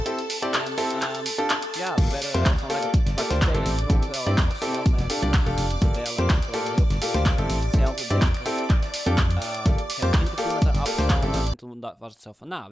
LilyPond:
<<
  \new Staff \with { instrumentName = "String machine" } { \time 4/4 \key g \dorian \tempo 4 = 125 <a' a''>1 | <d'' d'''>1~ | <d'' d'''>1~ | <d'' d'''>1~ |
<d'' d'''>1~ | <d'' d'''>1 | }
  \new Staff \with { instrumentName = "Upright piano" } { \time 4/4 \key g \dorian <c' e' g' a'>16 r8 <c' e' g' d''>16 r8 <c' e' g' a'>16 r4 <d' f' g' a'>16 r4 | <bes f' g' a'>16 r8 <bes f' g' c''>16 r8 <bes f' g' a'>16 r8. <bes f' g' a'>16 <bes f' g' c''>8 <c' e' g' a'>16 r8 | <c' e' g' a'>16 r8 <c' e' g' d''>16 r8 <c' e' g' a'>16 r8. <d' f' g' a'>16 <d' f' g' d''>8 <d' f' g' a'>16 r8 | <bes f' g' a'>16 r8 <bes f' g' c''>16 r8 <bes f' g' a'>16 r8. <bes f' g' a'>16 <bes f' g' c''>8 <c' e' g' a'>16 r8 |
<c' e' g' a'>16 r8 <c' e' g' d''>16 r8 <c' e' g' a'>16 r4 <d' f' g' a'>16 r4 | <bes f' g' a'>16 r8 <bes f' g' c''>16 r8 <bes f' g' a'>16 r8. <bes f' g' a'>16 <bes f' g' c''>8 <c' e' g' a'>16 r8 | }
  \new Staff \with { instrumentName = "FM bass" } { \clef bass \time 4/4 \key g \dorian r1 | g,,16 r8 f,16 d,16 r4 g,,16 r16 d,8 g,,16 a,,8 | a,,16 r8 g,16 e,16 r4 f,,16 r16 c,8 f,,16 f,,8 | g,,16 r8 f,16 d,16 r4 g,,16 r16 d,8 g,,16 a,,8 |
a,,16 r8 g,16 e,16 r4. f,8. r8 | g,,16 r8 f,16 d,16 r4 g,,16 r16 d,8 g,,16 a,,8 | }
  \new DrumStaff \with { instrumentName = "Drums" } \drummode { \time 4/4 hh16 hh16 hho16 hh16 <hc hh>16 hh16 hho16 hh16 <hc hh>16 hh16 hho16 hh16 <hc hh>16 hh16 hho16 hh16 | <cymc hh bd>16 hh16 <hh hho>16 hh16 <hc hh bd sn>16 <hh sn>16 <hh hho>16 hh16 <hh bd>16 <hh sn>16 <hh hho sn>16 <hh sn>16 <hc hh bd sn>16 hh16 <hh hho>16 hh16 | <hh bd>16 hh16 <hh hho>16 hh16 <hc hh bd sn>16 <hh sn>16 <hh hho>16 hh16 <hh bd>16 <hh sn>16 <hh hho>16 hh16 <hc hh bd sn>16 hh16 <hh hho>16 hh16 | <hh bd>16 hh16 <hh hho>16 hh16 <hc hh bd sn>16 <hh sn>16 <hh hho>16 hh16 <hh bd>16 <hh sn>16 <hho sn>16 <hh sn>16 <hc hh bd sn>16 hh16 <hh hho>16 hh16 |
<hh bd>16 hh16 hho16 hh16 <hc hh bd sn>16 <hh sn>16 <hh hho>16 hh16 <hc hh bd>16 <hh sn>16 <hh hho>16 hh16 <hc hh bd sn>16 hh16 <hh hho>16 hh16 | <hh bd>16 hh16 <hh hho>16 hh16 <hc hh bd sn>16 <hh sn>16 <hh hho>16 hh16 <hh bd>16 <hh sn>16 <hh hho sn>16 <hh sn>16 <hc hh bd sn>16 hh16 <hh hho>16 hh16 | }
>>